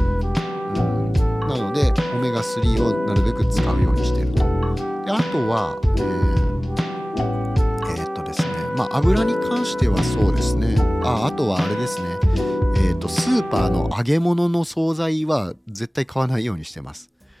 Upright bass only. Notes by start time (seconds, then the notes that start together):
Already playing: E1
0.77 A1
2.63 B1
3.42 A1
3.57 B1
4.37 E1
5.84 F#1
6.23 muted upright bass stroke
6.37 E1
7.17 A1
9.04 B1
9.82 A1
9.97 B1
10.77 E2
12.23 F#2
12.62 muted upright bass stroke
12.77 E2
13.58 A1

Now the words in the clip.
うん。なのでオメガ3をなるべく使うようにしてると。であとは、えー、えー、っとですねまあ油に関してはそうですね。ああとはあれですね。えー、っとスーパーの揚げ物の惣菜は絶対買わないようにしてます。